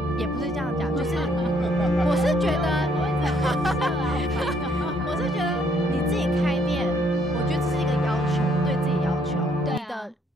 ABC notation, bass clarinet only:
X:1
M:4/4
L:1/16
Q:1/4=49
K:none
V:1 name="Bass clarinet" clef=bass
D,2 _E,2 F,4 D,4 D,3 z | z2 _E,2 F,2 F,2 D,6 D,2 |]